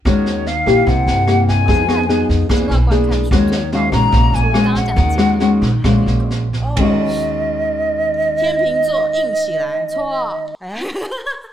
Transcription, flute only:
\new Staff \with { instrumentName = "Flute" } { \time 4/4 \key ees \minor \tempo 4 = 140 des''4 f''4 ges''4. aes''8~ | aes''4. r2 r8 | des''4 f''8 bes''4 aes''4 ges''8~ | ges''4. r2 r8 |
ees''1~ | ees''1 | }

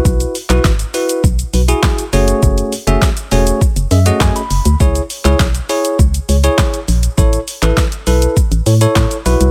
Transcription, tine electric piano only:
\new Staff \with { instrumentName = "Tine electric piano" } { \time 4/4 \key a \lydian \tempo 4 = 101 << { r1 | r2 r8 e''16 fis''16 gis''16 b''8. | r1 | r1 | } \\ { <e' fis' b'>8 r16 <e' fis' b'>16 r8 <e' fis' b'>8 r8 <fis' b'>16 <e' fis' gis'>8 r16 <a cis' fis' gis' cis''>8~ | <a cis' fis' gis' cis''>8 r16 <a cis' fis' gis' e''>16 r8 <a cis' fis' gis' cis''>8 r8 <gis' dis''>16 <a cis' fis' gis' dis''>8 r8. | <e' gis' cis''>16 r8 <e' gis' cis''>16 r8 <e' gis' cis''>8 r8 <gis' cis''>16 <e' gis' cis''>8 r8. | <e' a' cis''>16 r8 <e' a' b'>16 r8 <e' a' b'>8 r8 <a' cis''>16 <e' a' cis''>8 r16 <e' fis' b'>8 | } >> }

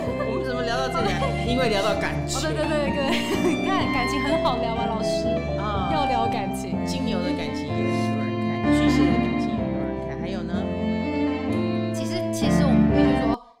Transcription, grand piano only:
\new Staff \with { instrumentName = "Grand piano" } { \time 2/4 \key d \dorian \tempo 4 = 127 c,8 g'8 f'8 g'8 | d,8 <f' d''>8 des,8 <fes' fes''>8 | d,8 f'8 e'8 f'8 | \key f \major bes,,8 <f' d''>8 b,,8 <g' f''>8 |
c,8 g'8 f'8 g'8 | cis,8 <e' e''>8 d,8 <f' d''>8 | c,8 <g' f''>8 c,8 <g' e''>8 | <f, c' a' f''>2 |
<a, c' f' f''>2 | <d, d' f' f''>4 <bes,, d' f' f''>4 | <c, c' e' c''>2 | <f, a f' c''>2 |
<a, a f' c''>2 | <d, a f' d''>4 <c, c' g' e''>4 | }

